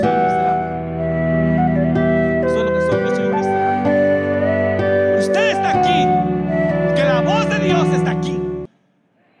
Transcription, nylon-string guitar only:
X:1
M:3/4
L:1/8
Q:1/4=63
K:D
V:1 name="Nylon-string guitar"
[E,G]4 G2 | [G,G]2 D2 G2 | [D,,F]2 E2 F2 |]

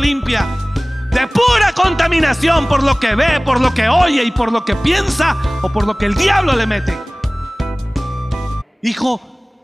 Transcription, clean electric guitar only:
X:1
M:4/4
L:1/8
Q:1/4=83
K:Ephr
V:1 name="Clean electric guitar"
z [B,EGB] z [B,EGB] z [B,EGB] z [B,EGB] | z [CEAc] z [CEAc] z [CEAc] z [CEAc] | z [B,EGB] z [B,EGB] z [B,EGB] z [B,EGB] |]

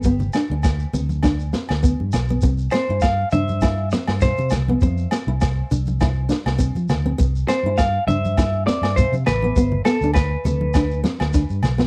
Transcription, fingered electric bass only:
X:1
M:4/4
L:1/16
Q:"Swing 16ths" 1/4=101
K:C
V:1 name="Fingered electric bass" clef=bass
G,,,2 z D,,3 D,,4- D,, D,,2 G,, B,,,2 | C,,2 z G,,3 G,,4- G,, G,,2 C, C,,2 | F,,2 z C,,3 C,,4- C,, C,,2 F, D,,2 | C,,2 z G,,3 G,,4- G,, G,,2 C, A,,,2 |
G,,,2 z D,,3 D,,4- D,, D,,2 G,, B,,,2 |]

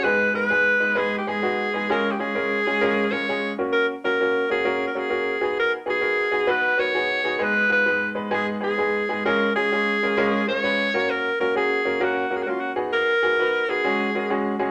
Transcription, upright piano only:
X:1
M:4/4
L:1/8
Q:"Swing" 1/4=130
K:F#
V:1 name="Upright piano"
[G,B,DG] [G,B,DB] [G,B,DG] [G,B,DB] [G,B,DB] [G,B,DG] [G,B,DF] [G,B,DG] | [G,CEG] [G,CEG] [G,CEA] [G,CEG] [G,CEA] [G,CEA] [G,CEG] [A,CFA]- | [A,CFA] [A,CFA] [A,CFA] [A,CFA] [A,CFA] [A,CFA] [A,CFA] [B,DFG]- | [B,DFG] [B,DFG] [B,DFA] [B,DFG] [B,DFB] [B,DFA] [B,DFG] [B,DFG] |
[G,B,DG] [G,B,DE] [G,B,DB] [G,B,DB] [G,B,DG] [G,B,DG] [G,B,DG] [G,B,DG] | [G,CEG] [G,CEG] [G,CEG] [G,CEA] [G,CEA] [G,CEA] [G,CEB] [A,CFA]- | [A,CFA] [A,CFA] [A,CFG] [A,CFA] [A,CFA] [A,CFA] [A,CFA] [B,DFG]- | [B,DFG] [B,DFG] [B,DFB] [B,DFA] [G,CFG] [G,CFA] [G,CFG] [G,CFG] |]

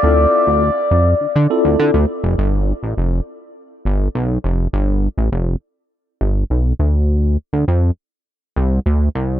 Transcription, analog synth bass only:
X:1
M:4/4
L:1/16
Q:1/4=102
K:Gmix
V:1 name="Analog synth bass" clef=bass
D,,2 z D,,2 z F,,2 D, D, z D,, D, D,, z F,,, | G,,,3 A,,, F,,,2 z4 G,,,2 B,,,2 F,,,2 | G,,,3 A,,, F,,,2 z4 G,,,2 B,,,2 D,,2- | D,,3 D,, F,,2 z4 C,,2 D,,2 C,,2 |]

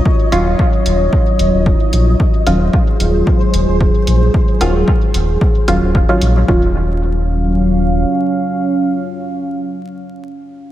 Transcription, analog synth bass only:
X:1
M:4/4
L:1/16
Q:"Swing 16ths" 1/4=112
K:Ebdor
V:1 name="Analog synth bass" clef=bass
z2 E,,,2 z2 E,,,2 z2 E,,, E,,,2 z B,,,2 | z2 E,,,2 z2 E,,,2 z2 E,,, E,,,2 z B,,,2 | z2 E,,,2 z2 E,,,2 z2 E,,, E,,,2 z B,,,2 | E,,,12 z4 |
z16 |]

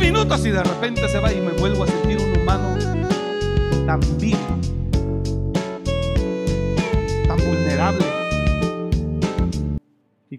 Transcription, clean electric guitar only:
X:1
M:4/4
L:1/8
Q:"Swing 16ths" 1/4=98
K:D
V:1 name="Clean electric guitar"
z2 [A,CFA] z3 [A,CFA] z | z2 [F,B,D^G] z3 [^G,B,^EG] z | z2 [F,CEA] z3 [F,CEA] z | z2 [G,=C_EA] z3 [G,CEA] z |]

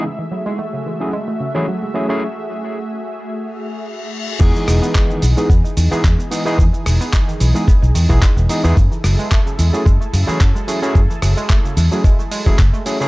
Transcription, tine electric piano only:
X:1
M:4/4
L:1/16
Q:"Swing 16ths" 1/4=110
K:E
V:1 name="Tine electric piano"
z6 z [F,A,CEG] z3 [F,A,CEG] z2 [F,A,CEG] [F,A,CEG] | z16 | [E,G,B,DG]6 z [E,G,B,DG] z3 [E,G,B,DG] z2 [E,G,B,DG] [E,G,B,DG] | z6 z [E,G,B,DG] z3 [E,G,B,DG] z2 [E,G,B,DG] [E,G,B,DG] |
z6 z [F,A,CEG] z3 [F,A,CEG] z2 [F,A,CEG] [F,A,CEG] | z6 z [F,A,CEG] z3 [F,A,CEG] z2 [F,A,CEG] [F,A,CEG] |]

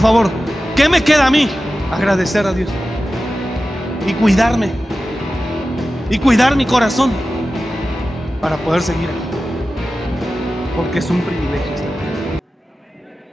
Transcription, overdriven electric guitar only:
X:1
M:4/4
L:1/8
Q:"Swing" 1/4=136
K:Em
V:1 name="Overdriven electric guitar" clef=bass
[E,,B,,E,] [E,,B,,] [A,,E,A,] [E,,B,,E,] [G,,D,G,]2 [D,A,D] [G,,D,G,] | [E,,B,,E,] [E,,B,,] [E,,B,,] z [^A,,=F,^A,] [E,,B,,] [B,,^F,B,]2 | [E,,B,,E,] [E,,B,,] [A,,E,A,] [E,,B,,E,] [E,,B,,] z [G,,D,G,] [E,,B,,E,] | [E,,B,,E,] [E,,B,,] [E,,B,,] z [^A,,=F,^A,] [E,,B,,] [B,,^F,B,]2 |
[E,,B,,E,] [E,,B,,] [A,,E,A,] [E,,B,,E,] [E,,B,,] z [G,,D,G,] [E,,B,,E,] | [E,,B,,E,] [E,,B,,] [E,,B,,] z [^A,,=F,^A,] [E,,B,,] [B,,^F,B,]2 | [E,,B,,E,] [E,,B,,] [A,,E,A,] [E,,B,,E,] [G,,D,G,]2 [D,A,D] [G,,D,G,] |]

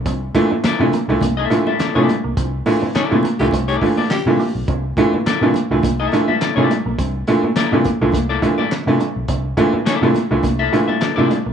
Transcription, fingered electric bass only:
X:1
M:4/4
L:1/16
Q:"Swing 16ths" 1/4=104
K:Cmix
V:1 name="Fingered electric bass" clef=bass
C,,2 z3 C, z C,, C,,2 z3 C, z C,, | C,,2 z3 C, z C,, C,,2 z3 C, z =B,,, | C,,2 z3 C, z C,, C,,2 z3 C, z =B,,, | C,,2 z3 C, z C,, C,,2 z3 C, z =B,,, |
C,,2 z3 C, z C,, C,,2 z3 C, z =B,,, |]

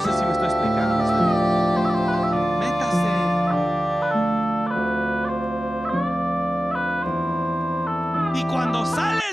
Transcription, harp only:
X:1
M:4/4
L:1/8
Q:1/4=53
K:Dm
V:1 name="Harp" clef=bass
D,, A,, F, A,, D, F, D, A, | D,,2 [F,CD]2 E,,2 [E,CD]2 |]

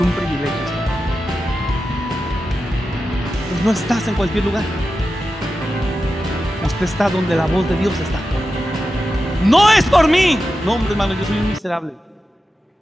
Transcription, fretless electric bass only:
X:1
M:4/4
L:1/16
Q:1/4=145
K:Am
V:1 name="Fretless electric bass" clef=bass
A,,, z G,,, z A,,,4- A,,, E,,6 B,,, | E,,, z D,, z E,,,4- E,,, B,,,6 ^G,,, | A,,, z G,,, z A,,,4- A,,, E,,6 A,, | A,,, z G,,, z A,,,4- A,,, E,,6 A,, |
A,,, z G,,, z A,,,4- A,,, E,,6 A,, | A,,, z G,,, z A,,,4- A,,, E,,3 C,,2 D,,2 | D,, z C,, z D,,4- D,, A,,,6 D, |]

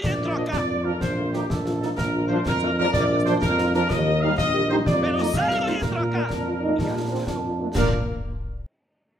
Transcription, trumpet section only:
X:1
M:6/8
L:1/8
Q:3/8=124
K:Bb
V:1 name="Trumpet section"
d2 e d2 B | c2 G A2 A | B2 c B2 B | d2 c B2 B |
e2 f e2 c | d2 e f2 c | B6- | B4- B z |
B z4 z |]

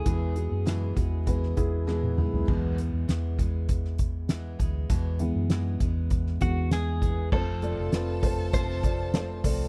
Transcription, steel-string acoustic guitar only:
X:1
M:4/4
L:1/8
Q:1/4=99
K:Emix
V:1 name="Steel-string acoustic guitar" clef=bass
[E,,B,,E,G,B,G] [E,G,B,G] [E,,B,,E,G,B,G] [E,G,B,G] [E,G,B,G]2 [E,,B,,E,G,B,G] [E,G,B,G] | [E,,B,,E,G,B,G] [E,G,B,G] [E,G,B,G] [E,G,B,G]3 [E,G,B,G] [E,G,B,G] | [E,,B,,E,G,B,G] [E,G,B,G] [E,G,B,G] [E,G,B,G]3 [E,G,B,G] [E,G,B,G] | [=F,,=C,=F,A,=C=F]2 [F,A,CF]2 [F,,C,F,A,CF]2 [F,A,CF] [F,A,CF] |]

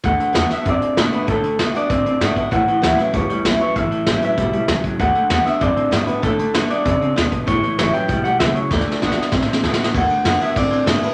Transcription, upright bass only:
X:1
M:4/4
L:1/8
Q:1/4=194
K:D
V:1 name="Upright bass" clef=bass
D,, z E,, z F,, z B,, z | A,, z D,, z F,, z G,, z | A,, z D,, z C,, z B,,, z | A,,, z G,,, z B,,, z C,, z |
D,, z E,, z F,, z G,, z | A,, z G,, z F,, z D,, z | A,,, z G,,, z3 C,, z | D,, z A,,, z B,,, z C,, z |
D,, z F,, z A,, z G,, z |]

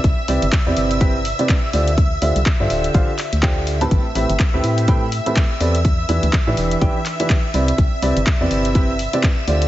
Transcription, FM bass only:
X:1
M:4/4
L:1/16
Q:"Swing 16ths" 1/4=124
K:C
V:1 name="FM bass" clef=bass
C,, z C,, G,,, z E,, G,,,4- G,,, z3 D,,2- | D,,2 D,, C,, z G,, D,,, z A,,, z2 D,,4- D,, | A,,, z A,,, G,,, z D,, A,,4- A,, z3 E,,2- | E,,2 E,, D,, z A,, E,,, z B,,, z4 z C,, z |
C,, z C,, G,,, z E,, G,,,4- G,,, z3 D,,2 |]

